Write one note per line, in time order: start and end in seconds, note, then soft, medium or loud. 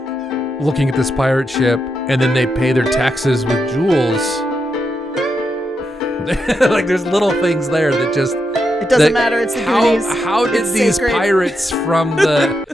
0.00 0.90 C5 medium
0.00 0.28 A5 medium
0.06 0.29 C4 soft
0.06 0.30 E4 medium
0.06 0.29 A4 medium
0.28 0.70 C4 medium
0.28 0.70 G4 medium
0.28 0.91 G5 medium
0.32 0.69 E4 medium
0.32 0.69 A4 medium
0.70 0.92 C4 medium
0.70 0.92 E4 medium
0.70 0.92 A4 medium
0.92 1.55 C4 medium
0.92 1.55 E4 medium
0.92 1.54 G4 medium
0.92 1.55 A4 medium
1.54 1.96 C4 medium
1.54 1.94 E4 medium
1.54 1.95 G4 loud
1.54 1.94 A4 loud
1.95 2.17 C4 soft
1.95 2.18 E4 medium
1.95 2.18 A4 medium
2.18 2.59 C4 medium
2.18 2.59 E4 medium
2.18 2.79 E4 medium
2.18 2.80 E4 medium
2.18 2.59 G4 medium
2.18 2.58 A4 medium
2.18 2.86 C5 medium
2.59 2.81 C4 soft
2.59 2.82 E4 medium
2.59 2.82 A4 medium
2.81 3.23 C4 medium
2.81 3.23 E4 medium
2.81 3.22 G4 medium
2.81 3.43 G4 medium
2.81 3.21 A4 medium
2.86 3.44 G4 medium
2.86 3.50 E5 loud
3.23 3.45 C4 soft
3.23 3.45 E4 soft
3.23 3.46 A4 medium
3.46 4.10 C4 medium
3.46 4.11 E4 medium
3.46 4.09 G4 medium
3.46 3.85 G4 medium
3.46 4.10 A4 medium
3.50 3.90 D5 loud
3.88 4.09 E4 medium
3.88 4.10 E4 medium
3.88 4.13 C5 medium
4.10 4.50 D4 medium
4.10 5.10 D4 medium
4.10 5.11 D4 medium
4.10 4.50 E4 medium
4.10 4.50 A4 medium
4.10 4.50 B4 medium
4.15 5.19 B4 medium
4.51 4.73 D4 soft
4.51 4.73 E4 medium
4.51 4.74 B4 medium
4.73 5.14 D4 medium
4.73 5.14 E4 medium
4.73 5.14 A4 medium
4.73 5.13 B4 medium
5.14 5.37 D4 soft
5.14 5.75 F4 medium
5.14 5.73 A4 medium
5.14 5.37 B4 medium
5.14 5.75 D5 medium
5.37 5.78 D4 medium
5.37 5.77 A4 medium
5.37 5.76 B4 medium
5.77 6.00 D4 soft
5.77 6.00 E4 soft
5.77 6.00 B4 medium
6.00 6.64 D4 loud
6.00 6.64 E4 medium
6.00 6.64 A4 medium
6.00 6.64 B4 loud
6.64 7.05 D4 medium
6.64 7.05 F4 medium
6.64 7.04 A4 medium
6.64 7.04 C5 loud
7.05 7.28 D4 soft
7.05 7.28 F4 medium
7.05 7.28 C5 medium
7.27 7.68 D4 medium
7.27 7.86 F4 medium
7.27 7.68 F4 medium
7.27 7.88 F4 medium
7.27 7.68 A4 medium
7.27 7.92 C5 medium
7.27 7.68 C5 medium
7.69 7.91 D4 soft
7.69 7.92 F4 soft
7.69 7.91 C5 medium
7.91 8.32 D4 medium
7.91 8.50 F4 medium
7.91 8.32 F4 medium
7.91 8.52 F4 medium
7.91 8.32 A4 medium
7.91 8.30 C5 medium
7.91 8.57 D5 medium
8.31 8.54 D4 soft
8.31 8.54 F4 soft
8.31 8.54 C5 medium
8.54 9.17 D4 medium
8.54 9.18 F4 medium
8.54 9.13 A4 medium
8.54 9.16 A4 medium
8.54 9.15 A4 medium
8.54 9.18 C5 medium
8.54 9.01 F5 loud
9.01 9.18 E5 loud
9.16 9.58 D4 medium
9.16 9.58 F4 medium
9.16 9.76 G4 medium
9.16 9.57 G4 medium
9.16 9.57 C5 medium
9.16 9.83 E5 medium
9.21 9.78 G4 medium
9.58 9.81 D4 soft
9.58 9.81 F4 soft
9.58 9.81 C5 soft
9.79 10.22 D4 medium
9.79 10.39 F4 medium
9.79 10.21 F4 medium
9.79 10.21 G4 medium
9.79 10.44 D5 medium
9.83 10.42 F4 medium
9.83 10.20 C5 medium
10.21 10.43 D4 soft
10.21 10.45 F4 soft
10.21 10.44 C5 medium
10.43 10.85 D4 medium
10.43 11.43 F4 medium
10.43 10.85 F4 medium
10.43 10.84 G4 medium
10.43 11.44 C5 medium
10.43 10.84 C5 medium
10.48 11.46 F4 medium
10.85 11.07 D4 soft
10.85 11.07 F4 soft
10.85 11.08 C5 medium
11.07 11.71 D4 medium
11.07 11.71 F4 medium
11.07 11.71 G4 medium
11.07 11.72 C5 medium
11.71 12.12 C#4 medium
11.71 12.11 E4 loud
11.71 12.11 G4 medium
11.71 12.10 A4 loud
12.11 12.34 C#4 soft
12.11 12.34 E4 soft
12.11 12.34 A4 medium
12.36 12.64 C#4 medium
12.36 12.64 E4 medium
12.36 12.64 G4 medium
12.36 12.64 A4 medium
12.36 12.64 C#5 medium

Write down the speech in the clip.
looking at this pirate ship and then they pay their taxes with jewels. like there's little things there that just It doesn't that- matter. It's the how, Goonies. How did It's these sacred. pirates from the